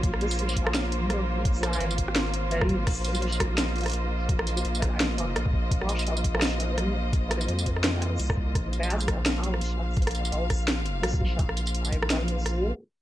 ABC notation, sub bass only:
X:1
M:4/4
L:1/8
Q:"Swing 16ths" 1/4=169
K:Bbm
V:1 name="Sub bass" clef=bass
B,,,6 B,,,2- | B,,,2 A,,,6 | B,,,6 B,,,2- | B,,,2 B,,,4 B,,,2 |
B,,,6 B,,,2- | B,,,2 F,,4 C,,2 | B,,,6 B,,,2- | B,,,2 B,,,4 B,,,2 |
B,,,6 B,,,2 |]